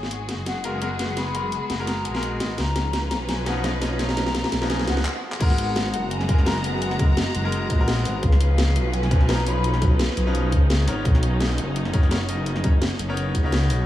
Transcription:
Already playing: G#1 G#3 B3 F#4 G#4 G#5
0.03 snare
0.11 closed hi-hat
0.29 F#1, snare, closed hi-hat
0.46 F#5, snare, closed hi-hat
0.63 G#3 B3 F#4 A#4 F5, closed hi-hat
0.81 G#3 B3 F#4 A#4 F#5, closed hi-hat
0.99 G#3 B3 F#4 B4, snare, closed hi-hat
1.16 B5, snare, closed hi-hat
1.34 G#3 B3 F#4 A#4, closed hi-hat
1.52 closed hi-hat
1.70 F#1, snare, closed hi-hat
1.79 G#3 B3 F#4 A#4
1.87 A#5, snare, closed hi-hat
2.05 A#1 G#5, closed hi-hat
2.13 G#3 B3 F#4 A#4, snare
2.23 D#5, closed hi-hat
2.40 G#1, snare, closed hi-hat
2.58 C#2 F3 C#4 D#4 B4 A#5, snare, closed hi-hat
2.76 snare, closed hi-hat
2.93 snare, closed hi-hat
3.11 B1, snare, closed hi-hat
3.28 G#5, snare, closed hi-hat
3.46 F3 C#4 D#4 B4 F#5, snare, closed hi-hat
3.64 F3 C#4 D#4 B4 D#5, snare, closed hi-hat
3.81 F3 C#4 D#4 C#5, snare, open hi-hat
3.99 A#5, snare, closed hi-hat
4.09 snare
4.17 F3 C#4 D#4 B4, snare, closed hi-hat
4.26 snare
4.35 snare, closed hi-hat
4.44 snare
4.52 B1, snare, closed hi-hat
4.61 F3 C#4 D#4 B4, snare
4.70 G#5, snare, closed hi-hat
4.79 snare
4.87 C#2 F#5, snare, closed hi-hat
4.97 snare
5.05 clap
5.32 clap
5.39 G#1 G#3 B3 F#4 A#4 F#5 A#5, kick, closed hi-hat, crash
5.50 snare
5.58 closed hi-hat
5.76 snare, closed hi-hat
5.93 F#1, closed hi-hat
6.11 G#5, closed hi-hat
6.21 snare
6.28 G#3 B3 F#4 A#4, kick, closed hi-hat
6.38 snare
6.46 G#3 B3 F#4 A#4 A#5, snare, closed hi-hat
6.63 G#3 B3 F#4 B4 G#5, open hi-hat
6.82 F#5, closed hi-hat
6.91 snare
6.99 G#3 B3 F#4 A#4 D#5, kick, closed hi-hat
7.17 snare, closed hi-hat
7.27 snare
7.35 F#1, closed hi-hat
7.44 G#3 B3 F#4 A#4
7.52 closed hi-hat
7.70 A#1, kick, closed hi-hat
7.78 G#3 B3 F#4 A#4
7.88 snare, closed hi-hat
8.05 G#1, snare, open hi-hat
8.23 C#2 F3 C#4 D#4 B4 F5, kick, closed hi-hat
8.32 snare
8.41 closed hi-hat
8.58 snare, closed hi-hat
8.76 B1, closed hi-hat
8.94 G#5, closed hi-hat
9.03 snare
9.10 F3 C#4 D#4 B4, kick, closed hi-hat
9.21 snare
9.28 F3 C#4 D#4 B4 A#5, snare, closed hi-hat
9.46 F3 C#4 D#4 C#5 B5, open hi-hat
9.64 closed hi-hat
9.74 snare
9.81 F3 C#4 D#4 B4, kick, closed hi-hat
9.99 snare, closed hi-hat
10.09 snare
10.17 B1, closed hi-hat
10.26 F3 C#4 D#4 B4
10.35 closed hi-hat
10.52 C#2, kick, closed hi-hat
10.70 snare, closed hi-hat
10.86 G#1 B3 D#4 A#4 C#5, snare, open hi-hat
11.05 B1, kick, closed hi-hat
11.15 snare
11.23 closed hi-hat
11.40 snare, closed hi-hat
11.58 F#1, closed hi-hat
11.76 closed hi-hat
11.85 snare
11.93 B3 D#4 A#4 C#5, kick, closed hi-hat
12.03 snare
12.11 B3 D#4 A#4 C#5, snare, closed hi-hat
12.29 B3 D#4 A#4 D#5, open hi-hat
12.46 closed hi-hat
12.56 snare
12.64 B3 D#4 A#4 C#5, kick, closed hi-hat
12.82 snare, closed hi-hat
12.91 snare
12.99 F#1, closed hi-hat
13.08 B3 D#4 A#4 C#5
13.17 closed hi-hat
13.35 C#2, kick, closed hi-hat
13.43 B3 D#4 A#4 C#5
13.52 snare, closed hi-hat
13.70 B1, snare, open hi-hat

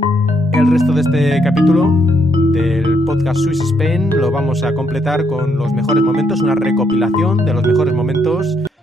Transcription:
0.03 G#2
0.29 D#3
0.54 B3
0.81 D#3
1.06 C#3
1.31 F3
1.57 F3 D#4
1.83 F#2
2.08 C#3
2.34 E4
2.59 C#3
2.85 E4
3.10 C#3
3.36 E4
3.60 G#2
3.86 D#3
4.12 G#4
4.37 D#3
4.62 G#4
4.88 D#3
5.14 G#4
5.39 C#3
5.65 G#3
5.89 E4
6.15 G#3
6.40 E4
6.65 G#3
6.90 E4
7.14 G#2
7.39 D#3
7.64 F#4
7.89 D#3
8.15 F#4
8.40 D#3

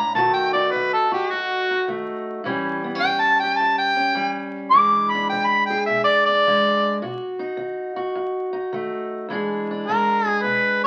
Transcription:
Already playing: D4 A#5
0.00 A2
0.15 B2 D#3 A3 D#4 F#4 A5
0.33 G5
0.53 D#4 D5
0.72 D#3 B4
0.93 A4
1.12 F#4 G4
1.30 F#2 F#4
1.71 D#4
1.88 D#3 A3
2.44 A2 E3 G3 C#4 G4
2.84 B3
2.95 C#4
3.00 G5
3.04 E3
3.20 A5
3.40 G4 G5
3.58 E2 A5
3.78 G5
3.96 C#4
4.15 E3 G3
4.71 E2 E3 G#3 D4 G#4 D6
5.10 B5
5.15 D4
5.29 E3 G5
5.47 B5
5.66 G5
5.70 G#4
5.86 B2 E5
6.04 D5
6.26 D4 D5
6.47 E3 G#3
7.02 B2 F#4
7.39 D#4
7.57 D#3
7.96 F#4
8.15 F#2
8.53 D#4
8.73 D#3 A3
9.29 E2 E3 G#3 D4 G#4
9.71 D4
9.86 E3 G#3 A#4
10.26 G#4
10.42 B2 B4

